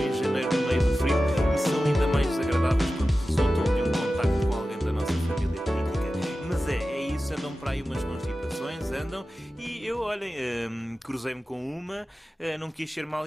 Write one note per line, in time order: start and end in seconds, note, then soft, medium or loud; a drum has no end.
0.00 1.10 G3 medium
0.00 1.10 B3 medium
0.00 1.10 D4 medium
0.00 1.10 E4 medium
0.00 0.24 G4 loud
0.00 1.11 B4 medium
0.14 0.17 G2 soft
0.14 closed hi-hat medium
0.14 shaker medium
0.23 0.38 G2 loud
0.23 0.37 A4 loud
0.23 closed hi-hat medium
0.23 tambourine medium
0.23 shaker soft
0.42 0.51 D4 medium
0.42 0.51 E4 medium
0.42 0.51 G4 medium
0.42 0.51 B4 medium
0.42 closed hi-hat medium
0.42 shaker medium
0.51 0.97 B4 loud
0.51 snare loud
0.51 clap medium
0.51 closed hi-hat medium
0.51 tambourine loud
0.51 shaker medium
0.70 0.78 E2 medium
0.70 0.79 D4 medium
0.70 0.79 E4 medium
0.70 0.79 G4 medium
0.70 0.80 B4 medium
0.70 closed hi-hat medium
0.70 shaker medium
0.80 0.95 C2 medium
0.80 kick loud
0.80 open hi-hat medium
0.80 tambourine medium
0.99 1.07 C#2 medium
0.99 1.07 D4 medium
0.99 1.08 E4 medium
0.99 1.08 G4 medium
0.99 1.08 B4 medium
0.99 closed hi-hat medium
0.99 shaker soft
1.09 1.31 D2 loud
1.09 1.31 F#3 medium
1.09 1.31 C#4 medium
1.09 1.26 D4 medium
1.09 1.31 D4 medium
1.09 1.26 E4 medium
1.09 1.31 E4 medium
1.09 1.26 F#4 medium
1.09 1.32 A4 medium
1.09 1.26 C#5 loud
1.09 1.36 D5 loud
1.09 closed hi-hat medium
1.09 tambourine medium
1.09 shaker medium
1.28 closed hi-hat medium
1.28 shaker soft
1.34 1.52 D2 loud
1.34 1.78 F#3 medium
1.34 1.78 C#4 medium
1.34 1.55 D4 medium
1.34 1.55 E4 medium
1.34 1.55 F#4 medium
1.34 1.40 C5 medium
1.34 1.55 C#5 medium
1.34 kick loud
1.34 closed hi-hat medium
1.34 shaker medium
1.38 1.78 D4 medium
1.38 1.78 E4 medium
1.38 1.79 A4 medium
1.38 1.69 C#5 loud
1.57 closed hi-hat medium
1.57 shaker medium
1.66 1.74 D3 soft
1.66 2.17 A4 loud
1.66 snare loud
1.66 clap loud
1.66 closed hi-hat medium
1.66 tambourine loud
1.66 shaker medium
1.85 1.93 D3 loud
1.85 closed hi-hat medium
1.85 shaker medium
1.95 2.73 F#3 medium
1.95 2.73 C#4 medium
1.95 2.74 D4 medium
1.95 2.74 E4 medium
1.95 2.74 A4 medium
1.95 kick loud
1.95 closed hi-hat medium
1.95 tambourine medium
2.14 2.21 D2 loud
2.14 3.10 E4 medium
2.14 kick loud
2.14 closed hi-hat medium
2.14 shaker medium
2.23 closed hi-hat medium
2.23 tambourine medium
2.23 shaker medium
2.42 2.46 E2 medium
2.42 closed hi-hat medium
2.42 shaker medium
2.51 2.67 E2 medium
2.51 2.69 D4 medium
2.51 2.69 E4 medium
2.51 2.69 F#4 medium
2.51 2.69 C#5 medium
2.51 closed hi-hat medium
2.51 tambourine medium
2.51 shaker medium
2.71 kick loud
2.71 closed hi-hat medium
2.71 shaker medium
2.80 2.88 C#2 medium
2.80 snare loud
2.80 clap medium
2.80 closed hi-hat medium
2.80 tambourine medium
2.80 shaker medium
2.99 3.07 C#2 medium
2.99 closed hi-hat medium
2.99 shaker medium
3.09 kick loud
3.09 open hi-hat medium
3.09 tambourine medium
3.28 3.36 D#2 medium
3.28 closed hi-hat medium
3.28 shaker soft
3.37 3.60 E2 loud
3.37 3.50 G3 medium
3.37 3.55 D4 loud
3.37 3.50 D4 medium
3.37 3.55 E4 medium
3.37 3.51 E4 medium
3.37 3.55 G4 medium
3.37 3.69 A4 loud
3.37 3.55 B4 loud
3.37 3.51 B4 medium
3.37 kick loud
3.37 closed hi-hat medium
3.37 tambourine medium
3.37 shaker medium
3.57 4.00 G3 medium
3.57 4.00 D4 medium
3.57 4.00 E4 medium
3.57 3.62 A#4 medium
3.57 shaker soft
3.64 3.83 D4 medium
3.64 3.83 E4 medium
3.64 3.83 G4 medium
3.64 4.04 B4 medium
3.64 3.84 B4 medium
3.64 3.95 B4 loud
3.64 kick medium
3.64 closed hi-hat medium
3.64 tambourine medium
3.64 shaker medium
3.85 3.93 D2 medium
3.85 closed hi-hat soft
3.85 shaker medium
3.94 4.26 B4 loud
3.94 snare loud
3.94 clap loud
3.94 closed hi-hat medium
3.94 tambourine loud
3.94 shaker medium
4.14 4.18 E2 soft
4.14 shaker medium
4.23 4.38 E2 medium
4.23 5.02 G3 medium
4.23 5.02 D4 medium
4.23 5.02 E4 medium
4.23 4.54 G4 loud
4.23 5.02 B4 medium
4.23 kick loud
4.23 open hi-hat medium
4.23 tambourine medium
4.23 shaker soft
4.42 kick loud
4.42 closed hi-hat medium
4.42 shaker soft
4.52 5.09 A4 medium
4.52 closed hi-hat medium
4.52 tambourine medium
4.52 shaker medium
4.71 shaker medium
4.81 5.03 D2 medium
4.81 closed hi-hat medium
4.99 5.08 D4 medium
4.99 5.08 E4 medium
4.99 5.08 G4 medium
4.99 5.08 B4 medium
4.99 closed hi-hat medium
4.99 shaker medium
5.09 5.31 E2 loud
5.09 snare loud
5.09 clap medium
5.09 closed hi-hat medium
5.09 tambourine loud
5.09 shaker medium
5.28 5.37 D4 medium
5.28 5.37 E4 medium
5.28 5.37 G4 medium
5.28 5.37 B4 medium
5.28 shaker soft
5.37 5.52 E2 medium
5.37 kick medium
5.37 closed hi-hat medium
5.37 tambourine medium
5.56 5.65 D4 medium
5.56 5.65 E4 medium
5.56 5.65 G4 medium
5.56 5.65 B4 medium
5.56 closed hi-hat medium
5.56 shaker soft
5.66 5.88 D2 loud
5.66 5.79 F#3 medium
5.66 5.83 D4 loud
5.66 5.79 D4 medium
5.66 5.83 E4 medium
5.66 5.79 E4 medium
5.66 5.83 F#4 medium
5.66 5.97 A4 medium
5.66 5.84 C#5 loud
5.66 5.79 C#5 medium
5.66 closed hi-hat medium
5.66 tambourine medium
5.66 shaker medium
5.85 6.29 F#3 medium
5.85 6.29 D4 medium
5.85 6.29 E4 medium
5.85 6.29 A4 medium
5.85 shaker soft
5.94 6.12 D4 medium
5.94 6.12 E4 medium
5.94 6.12 F#4 medium
5.94 6.23 B4 medium
5.94 6.12 C#5 medium
5.94 kick loud
5.94 closed hi-hat medium
5.94 tambourine medium
5.94 shaker soft
6.14 6.21 F#2 medium
6.14 closed hi-hat medium
6.14 shaker medium
6.23 6.48 B4 loud
6.23 snare loud
6.23 clap loud
6.23 closed hi-hat medium
6.23 tambourine loud
6.23 shaker medium
6.42 6.46 D2 soft
6.42 shaker medium
6.48 6.61 E3 medium
6.48 6.54 B4 medium
6.48 kick medium
6.48 open hi-hat medium
6.48 tambourine medium
6.48 shaker soft
6.52 6.67 D2 medium
6.52 7.31 D4 medium
6.52 7.31 E4 medium
6.52 6.80 A4 loud
6.52 7.31 C#5 medium
6.58 7.34 F#3 medium
6.71 kick loud
6.71 closed hi-hat medium
6.71 shaker soft
6.80 7.34 C#5 loud
6.80 closed hi-hat medium
6.80 tambourine medium
6.80 shaker medium
7.00 shaker medium
7.09 7.31 C#2 medium
7.09 7.26 D4 medium
7.09 7.26 E4 medium
7.09 7.26 F#4 medium
7.09 7.26 C#5 medium
7.09 closed hi-hat medium
7.28 closed hi-hat soft
7.28 shaker medium
7.37 snare loud
7.37 clap medium
7.37 closed hi-hat medium
7.37 tambourine loud
7.37 shaker medium
7.57 shaker medium
7.66 7.81 B1 medium
7.66 kick medium
7.66 closed hi-hat medium
7.66 tambourine medium
7.85 7.93 D#2 medium
7.85 closed hi-hat medium
7.85 shaker soft
7.94 8.17 E2 loud
7.94 8.07 G3 medium
7.94 8.12 D4 loud
7.94 8.07 D4 medium
7.94 8.12 E4 medium
7.94 8.08 E4 medium
7.94 8.12 G4 medium
7.94 8.26 A4 loud
7.94 8.12 B4 loud
7.94 8.08 B4 medium
7.94 kick loud
7.94 closed hi-hat medium
7.94 shaker medium
8.14 8.57 G3 medium
8.14 8.57 D4 medium
8.14 8.57 E4 medium
8.14 8.58 B4 medium
8.14 shaker soft
8.23 8.40 D4 medium
8.23 8.40 E4 medium
8.23 8.40 G4 medium
8.23 8.41 B4 medium
8.23 8.53 B4 loud
8.23 kick loud
8.23 closed hi-hat medium
8.23 shaker medium
8.43 8.50 D2 medium
8.43 closed hi-hat medium
8.43 shaker medium
8.51 8.83 B4 loud
8.51 snare loud
8.51 clap loud
8.51 closed hi-hat medium
8.51 shaker medium
8.71 8.75 E2 soft
8.71 shaker medium
8.80 8.96 E2 medium
8.80 9.59 G3 medium
8.80 9.59 D4 medium
8.80 9.59 E4 medium
8.80 9.12 G4 loud
8.80 9.60 D5 medium
8.80 kick loud
8.80 open hi-hat medium
8.80 shaker soft
8.99 kick loud
8.99 closed hi-hat medium
8.99 shaker soft
9.09 9.67 A4 medium
9.09 closed hi-hat medium
9.09 shaker medium
9.29 shaker medium
9.38 9.60 D2 medium
9.38 closed hi-hat medium
9.57 9.65 D4 medium
9.57 9.65 E4 medium
9.57 9.65 G4 medium
9.57 9.65 B4 medium
9.57 closed hi-hat medium
9.57 shaker medium
9.66 9.88 E2 loud
9.66 snare loud
9.66 clap medium
9.66 closed hi-hat medium
9.66 shaker medium
9.85 9.94 D4 medium
9.85 9.94 E4 medium
9.85 9.94 G4 medium
9.85 9.94 B4 medium
9.85 shaker medium
9.95 10.10 E2 medium
9.95 kick medium
9.95 closed hi-hat medium
10.14 10.22 D4 medium
10.14 10.22 E4 medium
10.14 10.22 G4 medium
10.14 10.23 B4 medium
10.14 closed hi-hat medium
10.14 shaker soft
10.23 10.46 D2 loud
10.23 10.36 F#3 medium
10.23 10.40 D4 loud
10.23 10.36 D4 medium
10.23 10.40 E4 medium
10.23 10.36 E4 medium
10.23 10.41 F#4 medium
10.23 10.54 A4 loud
10.23 10.41 C#5 loud
10.23 10.37 C#5 medium
10.23 closed hi-hat medium
10.23 shaker medium
10.43 10.86 F#3 medium
10.43 10.86 D4 medium
10.43 10.86 E4 medium
10.43 10.86 C#5 medium
10.43 shaker soft
10.52 10.69 D4 medium
10.52 10.69 E4 medium
10.52 10.69 F#4 medium
10.52 11.05 B4 loud
10.52 10.69 C#5 medium
10.52 kick loud
10.52 closed hi-hat medium
10.52 shaker medium
10.71 10.78 F#2 medium
10.71 closed hi-hat soft
10.71 shaker soft
10.80 snare loud
10.80 clap loud
10.80 closed hi-hat medium
10.80 shaker medium
10.99 11.04 E2 soft
10.99 shaker medium
11.05 11.87 F#3 medium
11.05 11.11 B4 medium
11.05 open hi-hat medium
11.05 shaker soft
11.09 11.24 E2 medium
11.09 11.88 D4 medium
11.09 11.88 E4 medium
11.09 11.40 A4 loud
11.09 11.88 C#5 medium
11.09 kick loud
11.28 kick medium
11.28 closed hi-hat medium
11.28 shaker soft
11.38 12.24 E4 medium
11.38 snare medium
11.38 closed hi-hat medium
11.38 shaker medium
11.57 shaker soft
11.66 11.88 D2 loud
11.66 11.83 D4 medium
11.66 11.83 E4 medium
11.66 11.83 F#4 medium
11.66 11.83 C#5 medium
11.66 closed hi-hat medium
11.66 shaker soft
11.85 closed hi-hat medium
11.85 shaker medium
11.94 snare loud
11.94 clap medium
11.94 closed hi-hat medium
11.94 shaker medium
12.14 shaker soft
12.23 12.38 C#2 medium
12.23 closed hi-hat medium
12.23 shaker soft
12.42 12.50 C#2 medium
12.42 closed hi-hat medium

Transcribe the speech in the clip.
em janeiro no meio do frio, e são ainda mais desagradáveis quando resultam de um contacto com alguém da nossa família política. Mas é, é isso, andam para aí umas constipações, andam, e eu, olhem, hum, cruzei-me com uma, eh, não quis ser mal